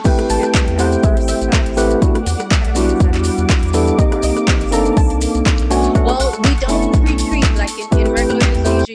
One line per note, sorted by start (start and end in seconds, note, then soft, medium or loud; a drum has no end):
0.04 0.76 A3 medium
0.04 0.76 C4 medium
0.04 0.76 E4 medium
0.04 0.77 G4 medium
0.04 0.77 B4 medium
0.04 2.00 G5 medium
0.04 0.17 G5 loud
0.04 kick loud
0.04 closed hi-hat medium
0.04 crash loud
0.04 maracas medium
0.19 cross-stick medium
0.19 closed hi-hat medium
0.30 0.38 A1 loud
0.30 0.81 A5 loud
0.30 open hi-hat loud
0.30 maracas medium
0.43 cross-stick medium
0.43 closed hi-hat soft
0.43 maracas soft
0.54 kick loud
0.54 clap loud
0.54 closed hi-hat medium
0.54 maracas soft
0.68 0.96 E2 medium
0.68 closed hi-hat medium
0.78 1.74 A3 medium
0.78 1.74 C4 medium
0.78 1.75 E4 medium
0.78 1.75 G4 medium
0.78 1.75 C5 loud
0.78 1.04 F#5 loud
0.78 open hi-hat loud
0.78 maracas medium
0.92 closed hi-hat soft
0.92 maracas soft
1.03 1.33 A1 medium
1.03 1.27 E5 loud
1.03 kick loud
1.03 closed hi-hat medium
1.03 maracas soft
1.17 closed hi-hat medium
1.28 1.74 E5 loud
1.28 open hi-hat loud
1.28 maracas medium
1.42 1.48 A1 medium
1.42 closed hi-hat soft
1.42 maracas soft
1.52 kick loud
1.52 clap loud
1.52 closed hi-hat medium
1.52 maracas medium
1.66 1.95 A1 medium
1.66 closed hi-hat medium
1.77 1.99 A3 loud
1.77 1.99 C4 medium
1.77 1.99 E4 medium
1.77 1.99 G4 medium
1.77 1.99 B4 loud
1.77 3.70 F#5 medium
1.77 open hi-hat loud
1.77 maracas medium
1.90 closed hi-hat soft
1.90 maracas soft
2.01 2.17 G3 medium
2.01 3.97 G3 medium
2.01 2.17 B3 medium
2.01 2.17 D4 medium
2.01 2.17 E4 medium
2.01 2.17 F#4 loud
2.01 3.97 F#5 medium
2.01 5.67 D6 medium
2.01 kick loud
2.01 closed hi-hat medium
2.01 maracas medium
2.15 cross-stick medium
2.15 closed hi-hat medium
2.26 2.35 E2 loud
2.26 open hi-hat loud
2.26 maracas medium
2.40 cross-stick medium
2.40 closed hi-hat soft
2.40 maracas soft
2.51 kick loud
2.51 clap loud
2.51 closed hi-hat medium
2.51 maracas medium
2.65 2.93 B1 medium
2.65 closed hi-hat medium
2.75 3.71 G3 medium
2.75 3.71 B3 medium
2.75 3.72 D4 medium
2.75 3.72 E4 medium
2.75 3.72 F#4 medium
2.75 open hi-hat loud
2.75 maracas loud
2.89 closed hi-hat soft
2.89 maracas soft
3.00 3.30 E2 medium
3.00 kick loud
3.00 closed hi-hat medium
3.00 maracas medium
3.14 clap soft
3.14 closed hi-hat medium
3.24 open hi-hat loud
3.24 maracas medium
3.38 3.45 E2 medium
3.38 closed hi-hat soft
3.38 maracas soft
3.49 kick loud
3.49 clap loud
3.49 closed hi-hat medium
3.49 maracas medium
3.63 3.91 E2 medium
3.63 closed hi-hat medium
3.74 3.96 G3 medium
3.74 3.96 B3 medium
3.74 3.96 D4 medium
3.74 3.96 E4 medium
3.74 3.96 A4 loud
3.74 open hi-hat loud
3.74 maracas medium
3.87 closed hi-hat soft
3.87 maracas soft
3.98 4.69 A#3 medium
3.98 5.69 A#3 medium
3.98 4.69 C4 medium
3.98 4.70 D#4 medium
3.98 4.70 G4 loud
3.98 4.22 D#5 loud
3.98 kick loud
3.98 closed hi-hat medium
3.98 maracas medium
4.12 cross-stick medium
4.12 closed hi-hat medium
4.23 4.31 C2 loud
4.23 4.69 D#5 loud
4.23 open hi-hat loud
4.23 maracas loud
4.37 cross-stick medium
4.37 closed hi-hat soft
4.37 maracas soft
4.48 kick loud
4.48 clap loud
4.48 closed hi-hat medium
4.48 maracas medium
4.61 4.90 G1 medium
4.61 closed hi-hat medium
4.71 5.68 A#3 medium
4.71 5.68 C4 medium
4.71 5.68 D4 medium
4.71 5.68 D#4 medium
4.71 5.69 A4 loud
4.71 4.98 A#5 loud
4.71 open hi-hat loud
4.71 maracas loud
4.85 closed hi-hat soft
4.85 maracas soft
4.97 5.26 C2 medium
4.97 5.67 A5 loud
4.97 kick loud
4.97 closed hi-hat medium
4.97 maracas soft
5.10 closed hi-hat medium
5.21 open hi-hat loud
5.21 maracas loud
5.34 5.42 C2 medium
5.34 closed hi-hat soft
5.34 maracas soft
5.46 kick loud
5.46 clap loud
5.46 closed hi-hat medium
5.46 maracas medium
5.59 5.88 B1 medium
5.59 closed hi-hat medium
5.70 5.92 A3 loud
5.70 5.92 B3 medium
5.70 5.93 C#4 medium
5.70 5.93 D4 medium
5.70 5.93 F#4 loud
5.70 7.90 A4 medium
5.70 5.94 G#5 loud
5.70 7.90 C#6 medium
5.70 open hi-hat loud
5.70 maracas medium
5.84 closed hi-hat soft
5.84 maracas soft
5.95 6.10 A3 medium
5.95 6.10 B3 medium
5.95 6.10 C#4 medium
5.95 6.10 D4 medium
5.95 6.10 F#4 loud
5.95 6.19 F#5 loud
5.95 kick loud
5.95 closed hi-hat medium
5.95 maracas medium
6.08 cross-stick medium
6.08 closed hi-hat soft
6.08 maracas soft
6.20 6.28 B1 loud
6.20 7.64 F#5 medium
6.20 open hi-hat loud
6.20 maracas medium
6.33 cross-stick medium
6.33 closed hi-hat soft
6.33 maracas soft
6.44 kick loud
6.44 clap loud
6.44 closed hi-hat medium
6.44 maracas medium
6.58 6.87 F#1 medium
6.58 closed hi-hat soft
6.68 7.65 A3 medium
6.68 7.65 B3 medium
6.68 7.65 C#4 medium
6.68 7.65 D4 medium
6.68 7.66 E4 medium
6.68 open hi-hat loud
6.68 maracas medium
6.82 closed hi-hat soft
6.82 maracas soft
6.94 7.23 B1 medium
6.94 kick loud
6.94 closed hi-hat medium
6.94 maracas medium
7.07 clap soft
7.07 closed hi-hat medium
7.18 open hi-hat loud
7.18 maracas loud
7.32 7.46 A1 loud
7.32 closed hi-hat soft
7.32 maracas soft
7.43 kick loud
7.43 clap loud
7.43 closed hi-hat medium
7.43 maracas medium
7.56 7.63 B1 medium
7.56 closed hi-hat medium
7.56 maracas soft
7.67 open hi-hat loud
7.67 maracas loud
7.81 closed hi-hat soft
7.81 maracas soft
7.91 8.63 A3 medium
7.91 8.63 C4 medium
7.91 8.63 E4 medium
7.91 8.63 G4 medium
7.91 8.64 B4 loud
7.91 8.86 G5 medium
7.91 kick loud
7.91 closed hi-hat medium
7.91 maracas soft
8.05 cross-stick medium
8.05 closed hi-hat soft
8.17 8.25 A1 loud
8.17 open hi-hat loud
8.17 maracas loud
8.30 cross-stick medium
8.30 closed hi-hat soft
8.30 high conga loud
8.30 maracas soft
8.40 kick loud
8.40 clap loud
8.40 closed hi-hat medium
8.40 maracas soft
8.55 8.83 E2 medium
8.55 closed hi-hat medium
8.65 8.86 A3 medium
8.65 8.86 C4 medium
8.65 8.86 E4 medium
8.65 8.86 G4 medium
8.65 8.86 C5 loud
8.65 open hi-hat loud
8.65 high bongo medium
8.65 maracas medium
8.79 closed hi-hat soft
8.79 maracas soft